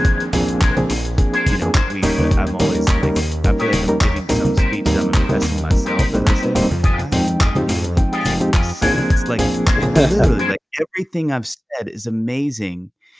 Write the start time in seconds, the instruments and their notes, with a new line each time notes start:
Already playing: reed electric piano F3 A#3 C4 D4 G#4, clean electric guitar D4 G#4 A#4 C5, downlifter
0.05 kick, closed hi-hat, cabasa
0.20 closed hi-hat
0.32 analog synth bass A#1, reed electric piano F3 A#3 C4 D4 G#4, muted clean electric guitar stroke, open hi-hat, low conga, cabasa
0.48 analog synth bass A#1, closed hi-hat, cabasa
0.61 analog synth bass A#1, clean electric guitar D4 G#4 A#4 C5, kick, clap, closed hi-hat, cabasa
0.77 analog synth bass A#1, reed electric piano F3 A#3 C4 D4 G#4, closed hi-hat, high conga
0.89 analog synth bass A#1, muted clean electric guitar stroke, open hi-hat, cabasa
1.05 muted clean electric guitar stroke, closed hi-hat, cabasa
1.18 reed electric piano F3 A#3 C4 D4 G#4, kick, closed hi-hat, cabasa
1.33 clean electric guitar D4 G#4 A#4 C5, closed hi-hat
1.46 kick, open hi-hat, high conga, cabasa
1.61 analog synth bass F2, reed electric piano F3 A#3 C4 D4 G#4, closed hi-hat, cabasa
1.74 clean electric guitar D4 G#4 A#4 C5, kick, clap, closed hi-hat, cabasa
1.90 closed hi-hat
2.02 analog synth bass D#1, reed electric piano G3 A#3 C#4 D#4 A#4, clean electric guitar D#4 G4 A#4 C#5, open hi-hat, low conga, cabasa
2.18 analog synth bass D#2, high conga, cabasa
2.31 kick, closed hi-hat, cabasa
2.47 closed hi-hat
2.59 analog synth bass D#2, reed electric piano G3 A#3 C#4 D#4 A#4, muted clean electric guitar stroke, open hi-hat, low conga, cabasa
2.75 analog synth bass D#2, closed hi-hat, cabasa
2.87 analog synth bass D#2, clean electric guitar D#4 G4 A#4 C#5, kick, clap, closed hi-hat, cabasa
3.03 analog synth bass D#2, reed electric piano G3 A#3 C#4 D#4 A#4, closed hi-hat, high conga
3.15 analog synth bass D#2, muted clean electric guitar stroke, open hi-hat, cabasa
3.31 muted clean electric guitar stroke, closed hi-hat, cabasa
3.44 reed electric piano G3 A#3 C#4 D#4 A#4, kick, closed hi-hat, cabasa
3.59 clean electric guitar D#4 G4 A#4 C#5, closed hi-hat
3.73 analog synth bass D#1, open hi-hat, high conga, cabasa
3.88 analog synth bass D#2, reed electric piano G3 A#3 C#4 D#4 A#4, closed hi-hat, cabasa
4.00 analog synth bass D#2, clean electric guitar D#4 G4 A#4 C#5, kick, clap, closed hi-hat, cabasa
4.16 closed hi-hat
4.29 analog synth bass A#1, reed electric piano G3 A#3 C4 D#4 A#4, muted clean electric guitar stroke, open hi-hat, low conga, cabasa
4.45 high conga, cabasa
4.57 clean electric guitar D#4 G4 A#4 C5, kick, closed hi-hat, cabasa
4.73 closed hi-hat
4.85 analog synth bass D#2, reed electric piano G3 A#3 C4 D#4 A#4, muted clean electric guitar stroke, open hi-hat, low conga, cabasa
5.01 analog synth bass D#2, closed hi-hat, cabasa
5.13 analog synth bass D#2, clean electric guitar D#4 G4 A#4 C5, kick, clap, closed hi-hat, cabasa
5.29 analog synth bass D#2, reed electric piano G3 A#3 C4 D#4 A#4, closed hi-hat, high conga
5.42 analog synth bass D#2, muted clean electric guitar stroke, clap, open hi-hat, cabasa
5.57 muted clean electric guitar stroke, closed hi-hat, cabasa
5.70 reed electric piano G3 A#3 C4 D#4 A#4, kick, closed hi-hat, cabasa
5.85 clean electric guitar D#4 G4 A#4 C5, closed hi-hat
5.99 kick, open hi-hat, high conga, cabasa
6.14 analog synth bass A#1, reed electric piano G3 A#3 C4 D#4 C5, closed hi-hat, cabasa
6.26 clean electric guitar D#4 G4 A#4 C5, kick, clap, closed hi-hat, cabasa
6.42 reed electric piano G3 A#3 C4 D#4 C5, closed hi-hat
6.55 analog synth bass D#1, reed electric piano G3 A#3 C4 D#4 C5, muted clean electric guitar stroke, open hi-hat, low conga, cabasa
6.71 analog synth bass F2, high conga, cabasa
6.83 clean electric guitar F4 G4 G#4 D#5, kick, closed hi-hat, cabasa
6.99 closed hi-hat
7.12 analog synth bass F2, reed electric piano F3 G#3 C4 D#4 G5, muted clean electric guitar stroke, open hi-hat, low conga, cabasa
7.28 analog synth bass F2, closed hi-hat, cabasa
7.40 analog synth bass F2, clean electric guitar F4 G4 G#4 D#5, kick, clap, closed hi-hat, cabasa
7.55 analog synth bass F2, reed electric piano F3 G#3 C4 D#4 G4, closed hi-hat, high conga
7.68 analog synth bass F2, muted clean electric guitar stroke, open hi-hat, cabasa
7.84 muted clean electric guitar stroke, closed hi-hat, cabasa
7.97 reed electric piano F3 G#3 C4 D#4 G5, kick, closed hi-hat, cabasa
8.12 clean electric guitar F4 G4 G#4 D#5, closed hi-hat
8.25 analog synth bass F1, open hi-hat, high conga, cabasa
8.40 analog synth bass F2, reed electric piano F3 G#3 C4 D#4 G4, closed hi-hat, cabasa
8.53 analog synth bass F2, clean electric guitar F4 G4 G#4 D#5, kick, clap, closed hi-hat, cabasa
8.69 closed hi-hat
8.81 analog synth bass A#1, reed electric piano F3 A#3 C4 D4 G#4, clean electric guitar D4 G#4 A#4 C5, open hi-hat, low conga, cabasa
8.97 high conga, cabasa
9.10 kick, closed hi-hat, cabasa
9.26 closed hi-hat
9.38 analog synth bass A#1, reed electric piano F3 A#3 C4 D4 G#4, muted clean electric guitar stroke, open hi-hat, low conga, cabasa
9.54 analog synth bass A#1, closed hi-hat, cabasa
9.66 analog synth bass A#1, clean electric guitar D4 G#4 A#4 C5, kick, clap, closed hi-hat, cabasa
9.82 analog synth bass A#1, reed electric piano F3 A#3 C4 D4 G#4, closed hi-hat, high conga
9.95 analog synth bass A#1, muted clean electric guitar stroke, open hi-hat, cabasa
10.10 muted clean electric guitar stroke, closed hi-hat, cabasa
10.23 reed electric piano F3 A#3 C4 D4 G#4, kick, closed hi-hat, cabasa
10.38 clean electric guitar D4 G#4 A#4 C5, closed hi-hat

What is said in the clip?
I know you and I, but you know, we, uh, I'm always like, I feel like I'm giving some speech that I'm impressing myself as I say it. I'm like, I am nailing every sentence. Like literally, like everything I've said is amazing.